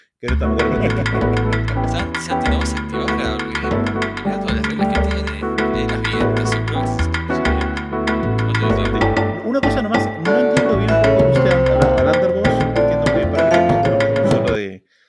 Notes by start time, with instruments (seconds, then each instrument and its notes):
0.28 upright bass D2, high timbale
0.43 grand piano A3 B3 E4 F#4
0.58 grand piano A3 B3 E4 F#4, high timbale, low timbale, claves
0.75 upright bass A1
0.90 high timbale
1.06 high timbale, claves
1.13 grand piano A3 B3 E4 F#4
1.21 upright bass A1, grand piano A3 B3 E4 F#4, low timbale
1.37 high timbale
1.44 grand piano A3 B3 E4 A4
1.53 high timbale, claves
1.68 high timbale
1.75 grand piano B3 C#4 E4 G4
1.84 low timbale
1.99 upright bass E2, high timbale
2.15 high timbale, claves
2.30 grand piano B3 C#4 E4 G4
2.46 upright bass D2, high timbale, low timbale, claves
2.61 high timbale
2.77 high timbale
2.92 grand piano A3 B3 E4 F#4
3.08 grand piano A3 B3 E4 F#4, high timbale, low timbale, claves
3.24 upright bass D2
3.39 high timbale
3.55 high timbale, claves
3.62 grand piano A3 B3 E4 F#4
3.71 upright bass G1, grand piano A3 B3 E4 A4, low timbale
3.87 high timbale
3.94 grand piano A3 B3 E4 F#4
4.02 high timbale, claves
4.17 high timbale
4.25 grand piano G3 A3 D4 G4
4.33 low timbale
4.48 upright bass D2, high timbale
4.64 high timbale, claves
4.79 grand piano G3 A3 D4 G4
4.95 upright bass D2, high timbale, low timbale, claves
5.11 high timbale
5.27 high timbale
5.41 grand piano A3 B3 E4 F#4
5.58 grand piano A3 B3 E4 F#4, high timbale, low timbale, claves
5.74 upright bass A1
5.89 high timbale
6.04 high timbale, claves
6.12 grand piano A3 B3 E4 F#4
6.20 upright bass A1, grand piano A3 B3 E4 F#4, low timbale
6.37 high timbale
6.43 grand piano A3 B3 E4 F#4
6.52 high timbale, claves
6.68 high timbale
6.74 grand piano B3 C#4 E4 G4
6.83 low timbale
6.99 upright bass E2, high timbale
7.14 high timbale, claves
7.29 grand piano B3 C#4 E4 F#4 E5
7.45 upright bass D2, grand piano G5, high timbale, low timbale, claves
7.60 grand piano F#5, high timbale
7.77 high timbale
7.91 grand piano A3 B3 E4 F#4
8.07 grand piano A3 B3 E4 F#4, high timbale, low timbale, claves
8.23 upright bass A1
8.39 high timbale
8.54 high timbale, claves
8.61 grand piano A3 B3 E4 F#4
8.69 upright bass G1, grand piano A3 B3 E4 F#4, low timbale
8.85 high timbale
8.92 grand piano A3 B3 E4 F#4
9.00 upright bass G1, grand piano A3 D4 G4, high timbale, claves
9.16 upright bass G1, grand piano A3 D4 G4, high timbale, claves
9.63 upright bass G1, grand piano A3 D4 G4, high timbale, claves
9.94 upright bass G1, grand piano A3 D4 G4, high timbale, claves
10.25 baritone saxophone D3, grand piano A3 C#4 E4 F#4, vibraphone D5, high conga, high timbale
10.41 high conga
10.57 high conga, high timbale, low timbale, claves
10.64 grand piano A3 C#4 E4 F#4
10.72 upright bass A1, high conga
10.88 baritone saxophone E3, vibraphone E5, high conga, high timbale
11.03 baritone saxophone C#3, grand piano A3 C#4 E4 A4, vibraphone C#5, high conga, high timbale, claves
11.19 upright bass C2, high conga, low timbale
11.34 baritone saxophone C3, grand piano A3 C#4 E4 F#4, vibraphone C5, high conga, high timbale
11.51 high timbale, claves
11.66 high conga, high timbale
11.74 grand piano A#3 D4 D#4 G4
11.82 high conga, low timbale
11.97 upright bass F2, high conga, high timbale
12.05 grand piano A#3 D4 D#4 G4
12.13 high conga, high timbale, claves
12.29 high conga
12.44 upright bass A#1, grand piano A3 C4 D#4 G4, high conga, high timbale, low timbale, claves
12.60 high conga, high timbale
12.75 baritone saxophone D3, grand piano A3 C4 D4 F4, vibraphone D5, high conga, high timbale
12.92 high conga
13.06 high conga, high timbale, low timbale, claves
13.14 grand piano A3 C4 D4 F4
13.22 upright bass F2, high conga
13.35 baritone saxophone E3, vibraphone E5, high conga, high timbale
13.51 baritone saxophone F3, grand piano A3 C4 D4 F4, vibraphone F5, high conga, high timbale, claves
13.69 upright bass A1, high conga, low timbale
13.83 baritone saxophone C#3, grand piano A3 C4 D4 F4, vibraphone C#5, high conga, high timbale
14.00 high conga, high timbale, claves
14.16 high conga, high timbale
14.23 grand piano G3 B3 C#4 E4
14.31 high conga, low timbale
14.47 upright bass E2, high conga, high timbale